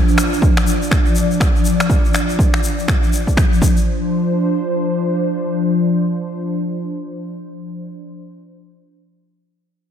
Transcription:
Already playing: analog synth pad F3 D4 D5
0.08 shaker
0.18 finger snap, shaker
0.33 shaker
0.42 kick, shaker
0.57 finger snap, shaker
0.67 shaker
0.82 shaker
0.91 finger snap, kick, shaker
1.06 shaker
1.15 shaker
1.31 shaker
1.40 finger snap, kick, shaker
1.56 shaker
1.65 shaker
1.80 finger snap, shaker
1.90 kick, shaker
2.05 shaker
2.14 finger snap, shaker
2.29 shaker
2.39 kick, shaker
2.54 finger snap, shaker
2.64 shaker
2.79 shaker
2.88 finger snap, kick, shaker
3.03 shaker
3.13 shaker
3.27 kick, shaker
3.37 finger snap, kick, shaker
3.53 shaker
3.62 analog synth pad F3 D4 C5, kick, shaker
3.77 shaker

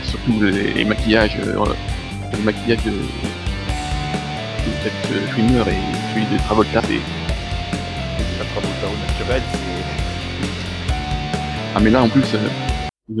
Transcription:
0.08 picked electric bass G1, distorted electric guitar G2, kick, closed hi-hat
0.31 lead electric guitar G5, closed hi-hat
0.52 picked electric bass A#1, distorted electric guitar A#2, snare, closed hi-hat
0.75 lead electric guitar E5, closed hi-hat
0.98 picked electric bass C2, distorted electric guitar C3, kick, closed hi-hat
1.21 picked electric bass A#1, distorted electric guitar A#2, kick, closed hi-hat
1.43 picked electric bass G1, distorted electric guitar G2, snare, closed hi-hat
1.65 picked electric bass G1, distorted electric guitar G2, lead electric guitar F5, kick, closed hi-hat
1.88 picked electric bass F1, distorted electric guitar F2, lead electric guitar G5, kick, closed hi-hat
2.11 picked electric bass G1, distorted electric guitar G2, closed hi-hat
2.23 lead electric guitar F5
2.32 picked electric bass G1, distorted electric guitar G2, lead electric guitar G5, snare, closed hi-hat
2.56 lead electric guitar F5, closed hi-hat
2.78 picked electric bass C2, distorted electric guitar C3, lead electric guitar G5, kick, closed hi-hat
3.02 closed hi-hat
3.23 picked electric bass F2, distorted electric guitar F3, snare, closed hi-hat
3.46 picked electric bass G2, distorted electric guitar G3, kick, closed hi-hat
3.67 picked electric bass D2, distorted electric guitar D3 A3 D4, lead electric guitar F#5, kick, crash
3.91 picked electric bass D2, kick, crash
4.13 picked electric bass D2, snare, crash
4.36 picked electric bass A2, lead electric guitar E5, crash
4.58 picked electric bass D2, lead electric guitar D5, kick, crash
4.71 snare
4.81 picked electric bass G2, distorted electric guitar D3 A3 D4, crash
5.03 picked electric bass A2, distorted electric guitar D3 A3 D4, lead electric guitar D5, snare, crash
5.26 picked electric bass C3, lead electric guitar F#5, crash
5.48 picked electric bass D2, distorted electric guitar D3 A3 D4, kick, crash
5.70 picked electric bass D2, kick, crash
5.93 picked electric bass A2, snare, crash
6.16 picked electric bass C3, crash
6.39 picked electric bass D2, kick, crash
6.61 picked electric bass D2, distorted electric guitar A3 D4, crash
6.65 distorted electric guitar D3
6.83 picked electric bass D2, distorted electric guitar D3 A3, snare, crash
6.88 distorted electric guitar D4
7.06 picked electric bass E2, crash
7.29 picked electric bass F1, distorted electric guitar F2 C3 F3, lead electric guitar F5, kick, crash
7.51 picked electric bass F1, kick, crash
7.73 picked electric bass F1, snare, crash
7.96 picked electric bass C2, lead electric guitar E5, crash
8.19 picked electric bass F1, lead electric guitar D5, kick, crash
8.42 picked electric bass A1, distorted electric guitar F2 C3 F3, crash
8.63 picked electric bass C2, distorted electric guitar F2 C3 F3, lead electric guitar E5, snare, crash
8.67 distorted electric guitar C3 F3
8.85 picked electric bass D2, lead electric guitar F5, crash
9.08 picked electric bass F1, distorted electric guitar F2 C3, kick, crash
9.13 distorted electric guitar F3
9.31 picked electric bass F1, kick, crash
9.54 picked electric bass C2, snare, crash
9.76 picked electric bass D2, crash
9.98 picked electric bass F1, kick, crash
10.10 snare
10.21 picked electric bass F1, distorted electric guitar F2 C3 F3, crash
10.43 picked electric bass F1, distorted electric guitar F2 C3 F3, snare, crash
10.66 picked electric bass F1, crash
10.88 picked electric bass D2, distorted electric guitar D3 A3 D4, lead electric guitar F#5, kick, crash
11.11 picked electric bass D2, kick, crash
11.33 picked electric bass D2, snare, crash
11.56 picked electric bass A2, lead electric guitar E5, crash
11.78 picked electric bass D2, lead electric guitar D5, kick, crash
12.00 picked electric bass G2, distorted electric guitar D3 A3 D4, crash
12.23 picked electric bass A2, distorted electric guitar D3 A3 D4, lead electric guitar D5, snare, crash
12.45 picked electric bass C3, lead electric guitar F#5, crash
12.68 picked electric bass D2, distorted electric guitar D3 A3 D4, kick, crash

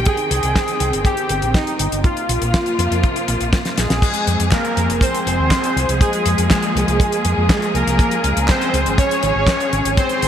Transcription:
Already playing: string section D#3 G5
0.05 string section C4, analog polysynth G#4, kick, closed hi-hat
0.17 closed hi-hat
0.31 fingered electric bass C2, closed hi-hat
0.43 fingered electric bass C2, closed hi-hat
0.56 kick, snare, closed hi-hat
0.68 closed hi-hat
0.80 fingered electric bass C2, closed hi-hat
0.93 fingered electric bass G1, closed hi-hat
1.05 analog polysynth G4, kick, closed hi-hat
1.17 closed hi-hat
1.29 fingered electric bass G1, closed hi-hat
1.42 fingered electric bass A#1, closed hi-hat
1.54 analog polysynth D#4, kick, snare, closed hi-hat
1.67 closed hi-hat
1.79 fingered electric bass G1, closed hi-hat
1.92 fingered electric bass G1, closed hi-hat
2.04 string section C3 F3 A#3 F4, analog polysynth F4, kick, closed hi-hat
2.17 closed hi-hat
2.29 fingered electric bass A#1, closed hi-hat
2.41 fingered electric bass A#1, closed hi-hat
2.54 kick, snare, closed hi-hat
2.66 closed hi-hat
2.79 fingered electric bass F2, closed hi-hat
2.91 fingered electric bass F2, closed hi-hat
3.03 kick, closed hi-hat
3.16 closed hi-hat
3.28 fingered electric bass A#1, closed hi-hat
3.40 fingered electric bass A#1, closed hi-hat
3.53 kick, snare, closed hi-hat
3.65 snare, closed hi-hat
3.78 fingered electric bass A#1, analog polysynth G#3 G#4, snare, closed hi-hat
3.90 fingered electric bass A#1, snare, closed hi-hat
4.02 string section F3 G#3 C4 G#4, kick, closed hi-hat, crash
4.14 closed hi-hat
4.27 fingered electric bass F2, closed hi-hat
4.40 fingered electric bass F2, closed hi-hat
4.52 analog polysynth A#3 A#4, kick, snare, clap, closed hi-hat
4.65 closed hi-hat
4.77 fingered electric bass F2, closed hi-hat
4.89 fingered electric bass F1, closed hi-hat
5.01 analog polysynth C4 C5, kick, closed hi-hat
5.15 closed hi-hat
5.26 fingered electric bass F1, closed hi-hat
5.39 fingered electric bass D#2
5.51 kick, snare, clap, closed hi-hat
5.64 closed hi-hat
5.76 fingered electric bass C2, closed hi-hat
5.89 fingered electric bass C2, closed hi-hat
6.01 analog polysynth G#3 G#4, string section A#3, kick, closed hi-hat
6.13 closed hi-hat
6.26 fingered electric bass F2, closed hi-hat
6.38 fingered electric bass F2, closed hi-hat
6.50 analog polysynth G#3 G#4, kick, snare, clap, closed hi-hat
6.62 closed hi-hat
6.75 fingered electric bass C2, closed hi-hat
6.88 fingered electric bass C2, closed hi-hat
7.00 kick, closed hi-hat
7.12 closed hi-hat
7.25 fingered electric bass F2, closed hi-hat
7.37 fingered electric bass F2
7.49 kick, snare, clap, closed hi-hat
7.62 closed hi-hat
7.74 fingered electric bass C2, analog polysynth A#3 A#4, closed hi-hat
7.87 fingered electric bass C2, closed hi-hat
7.99 string section C#3, kick, closed hi-hat
8.11 closed hi-hat
8.24 fingered electric bass C#2, closed hi-hat
8.36 fingered electric bass C#2, closed hi-hat
8.48 analog polysynth C4 C5, kick, snare, clap, closed hi-hat
8.61 closed hi-hat
8.74 fingered electric bass C#2, closed hi-hat
8.86 fingered electric bass G#1, closed hi-hat
8.98 analog polysynth C#4 C#5, kick, closed hi-hat
9.11 closed hi-hat
9.23 fingered electric bass G#1, closed hi-hat
9.35 fingered electric bass G#1
9.47 kick, snare, clap, closed hi-hat
9.60 closed hi-hat
9.73 fingered electric bass G#1, closed hi-hat
9.85 fingered electric bass G#1, closed hi-hat
9.97 string section D#3 G#3 C4, analog polysynth C4 C5, kick, closed hi-hat
10.09 closed hi-hat
10.22 fingered electric bass G#1, closed hi-hat

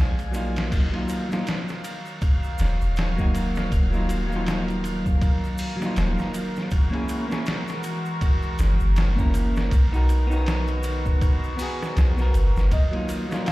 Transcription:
Already playing: 808-style bass A#1, clean electric guitar G#3 A#3 D4 F4, string section G#4 D5 F5 G#5
0.19 ride, shaker
0.31 clean electric guitar F#3 A#3 D#4, ride, shaker
0.36 clean electric guitar F4
0.56 snare, ride, shaker
0.72 string section D#3 F#3 A#4 F5, kick, crash, ride, shaker
0.91 clean electric guitar F#3 A#3 D#4, ride
0.96 clean electric guitar F4
1.09 ride, shaker
1.28 clean electric guitar F#3 A#3 D#4, shaker
1.33 clean electric guitar F4, snare
1.47 snare, ride, shaker
1.68 snare, shaker
1.84 ride, shaker
2.06 shaker
2.21 kick, ride, shaker
2.44 shaker
2.58 808-style bass D#1, snare, ride, shaker
2.81 808-style bass D#1, shaker
2.96 snare, ride, shaker
3.16 clean electric guitar F#3 A#3 D#4, kick, shaker
3.21 clean electric guitar F#4
3.34 ride, shaker
3.55 snare, shaker
3.72 808-style bass D#1, kick, ride, shaker
3.91 clean electric guitar F#3 A#3 D#4, shaker
3.96 clean electric guitar F4
4.09 ride, shaker
4.27 clean electric guitar F#3 A#3
4.32 clean electric guitar D#4, shaker
4.36 clean electric guitar F4
4.46 snare, ride, shaker
4.68 ride, shaker
4.84 ride, shaker
5.06 kick, shaker
5.21 kick, ride, shaker
5.44 shaker
5.58 open hi-hat, shaker
5.77 clean electric guitar F#3 A#3
5.82 clean electric guitar D#4, snare, shaker
5.86 clean electric guitar F4
5.96 808-style bass D#1, snare, ride, shaker
6.18 snare, shaker
6.34 ride, shaker
6.56 snare, shaker
6.71 string section E3 G#3 F#4, kick, ride, shaker
6.90 clean electric guitar A#3 C#4 E4, ride
6.95 clean electric guitar G#4
7.09 ride, shaker
7.28 clean electric guitar A#3 C#4 E4, shaker
7.32 clean electric guitar G#4, snare
7.46 snare, ride, shaker
7.68 snare, shaker
7.83 ride, shaker
8.05 shaker
8.21 kick, ride, shaker
8.42 shaker
8.59 808-style bass F#1, snare, ride, shaker
8.80 808-style bass F#1, shaker
8.96 snare, ride, shaker
9.15 clean electric guitar A#3 C#4 E4, kick, shaker
9.20 clean electric guitar A#4
9.34 ride, shaker
9.56 snare, shaker
9.71 808-style bass B1, string section D#3 B3 F#4, kick, ride, shaker
9.92 clean electric guitar B3 D#4 F#4, shaker
9.96 clean electric guitar A#4
10.09 ride, shaker
10.27 clean electric guitar B3 D#4
10.31 clean electric guitar F#4, shaker
10.36 clean electric guitar A#4
10.46 snare, ride, shaker
10.67 ride, shaker
10.83 ride, shaker
11.06 kick, shaker
11.21 kick, ride, shaker
11.44 shaker
11.57 clean electric guitar B3 F#4, open hi-hat, shaker
11.62 clean electric guitar G#4
11.82 snare, shaker
11.97 808-style bass B1, snare, ride, shaker
12.17 clean electric guitar B3 F#4, snare, shaker
12.22 clean electric guitar A#4
12.34 808-style bass F#1, ride, shaker
12.56 808-style bass F#1, snare, shaker
12.71 string section D#3 F#3 D#4, felt piano D#5, kick, ride, shaker
12.91 clean electric guitar F#3 A#3 D#4, ride
12.96 clean electric guitar F4
13.09 ride, shaker
13.29 clean electric guitar F#3 A#3 D#4, snare, shaker
13.33 clean electric guitar F4
13.46 felt piano F5, snare, ride, shaker

